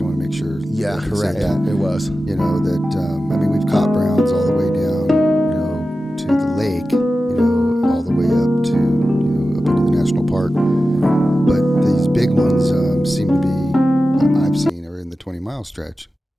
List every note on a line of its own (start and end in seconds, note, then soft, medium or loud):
0.00 1.38 D3 medium
0.00 1.42 G3 medium
0.00 1.39 A3 medium
0.00 1.40 C4 medium
0.00 3.75 C#4 soft
0.00 1.40 E4 medium
0.00 3.76 A4 medium
1.46 2.34 D3 medium
1.46 2.34 G3 medium
1.46 2.35 A3 medium
1.46 2.35 C4 medium
1.46 2.35 E4 medium
2.38 3.25 D3 medium
2.38 3.25 G3 medium
2.38 3.26 A3 medium
2.38 3.26 C4 medium
2.38 3.27 E4 loud
2.38 2.81 B5 medium
2.84 3.26 G5 medium
3.30 3.73 D3 medium
3.30 3.73 G3 medium
3.30 3.73 A3 medium
3.30 3.74 C4 medium
3.30 3.74 E4 medium
3.30 3.72 E5 medium
3.73 4.42 D#3 loud
3.73 4.16 G#3 medium
3.73 4.43 G#3 medium
3.73 4.43 B3 medium
3.73 4.43 C#4 medium
3.73 4.44 F#4 loud
4.18 5.13 B3 loud
4.46 5.07 D#3 medium
4.46 5.07 G#3 medium
4.46 5.08 B3 medium
4.46 5.08 C#4 medium
4.46 5.09 D#4 medium
5.09 6.84 D#3 medium
5.09 6.84 G#3 medium
5.09 6.84 B3 medium
5.09 6.85 C#4 medium
5.09 6.32 D#4 loud
5.09 5.19 D#4 medium
5.18 6.88 F#4 medium
6.29 6.94 C#4 loud
6.92 7.35 B3 medium
7.38 7.85 A#3 medium
7.83 7.92 C4 medium
8.08 8.70 D3 medium
8.08 8.70 G3 medium
8.08 8.71 A#3 medium
8.08 8.71 C4 medium
8.08 8.72 F4 medium
8.24 8.29 A3 medium
8.30 10.53 A#3 medium
8.72 8.99 D3 medium
8.72 9.00 G3 medium
8.72 9.00 A#3 medium
8.72 9.00 C4 medium
8.72 9.01 E4 medium
9.00 9.61 D3 medium
9.00 9.62 G3 medium
9.00 9.62 A#3 medium
9.00 9.63 C4 medium
9.00 9.07 F#4 medium
9.09 9.66 G4 medium
9.65 10.52 D3 medium
9.65 10.53 G3 medium
9.65 10.53 A#3 medium
9.65 10.53 C4 medium
9.65 10.54 F4 loud
10.55 10.99 D3 medium
10.55 10.99 G3 medium
10.55 11.00 A#3 medium
10.55 11.00 C4 medium
10.55 11.00 F4 loud
11.02 11.71 D3 loud
11.02 11.71 F#3 loud
11.02 11.71 A3 loud
11.02 11.72 B3 loud
11.02 11.72 E4 loud
11.47 12.36 B3 medium
11.75 12.35 D3 medium
11.75 12.36 F#3 medium
11.75 12.36 A3 medium
11.75 12.36 B3 medium
11.75 12.37 E4 medium
12.37 14.11 D3 medium
12.37 14.12 F#3 medium
12.37 14.12 A3 medium
12.37 13.31 B3 medium
12.37 12.47 F4 medium
12.37 14.12 B4 medium
12.46 14.16 F#4 medium
13.29 13.76 C#4 medium
13.74 14.15 C4 loud
14.14 14.20 C#4 medium
14.20 14.70 D3 medium
14.20 14.70 G3 medium
14.20 14.70 A3 medium
14.20 14.70 C4 medium
14.20 14.67 D4 medium
14.20 14.30 D#4 medium
14.30 14.70 E4 medium
14.66 14.70 E4 loud